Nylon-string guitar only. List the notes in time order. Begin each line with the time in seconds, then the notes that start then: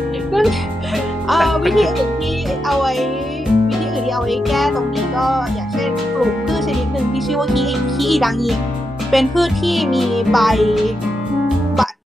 Already playing: C#3 E3 A#3 C4
0.46 F3 C4 D#4 G#4
0.96 C4 D#4 G#4
1.45 C3
1.70 C4 D#4 G#4
2.46 D3 C4 E4 F#4
2.96 C4 E4 F#4
3.47 A2
3.72 C4 E4 F#4
4.48 C#3 F3 C4 D#4
4.96 F3 C4 D#4
5.47 G#2
5.73 F3 C4 D#4
6.23 G#3 C4 F4
6.49 D3
6.99 G#3 C4 F4
7.48 C#3 G3 B3 F4
7.74 G3 B3 F4
8.50 C3 D#3 A#3 D4
8.99 D#3 A#3 D4
9.50 G2
9.75 D#3 A#3 D4
10.25 F3 G#3 D4
10.51 A#2
11.01 F3 G#3 D4
11.52 F2
11.77 F3 G#3 D4